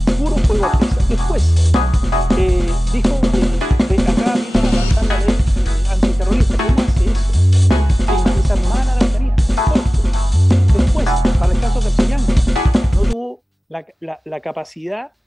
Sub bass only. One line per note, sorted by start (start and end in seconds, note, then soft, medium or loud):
0.00 0.61 E1 loud
1.00 1.39 E1 medium
1.38 1.73 E2 medium
1.75 1.92 B1 medium
1.94 2.48 E1 medium
2.48 2.66 E1 medium
2.68 3.60 E1 loud
3.98 4.15 E1 medium
4.54 4.90 D1 medium
4.91 5.46 F#1 medium
5.47 5.64 F#1 medium
5.66 6.58 F#1 loud
6.96 7.35 F#1 medium
7.34 7.70 F#2 medium
7.71 7.88 C#2 medium
7.90 8.44 F#1 medium
8.45 8.62 F#1 medium
8.64 9.56 F#1 loud
9.94 10.34 F#1 medium
10.32 10.68 F#2 medium
10.69 10.86 C#2 medium
10.88 11.42 E1 loud
11.44 11.61 E1 medium
11.62 12.54 E1 loud
12.93 13.13 E1 medium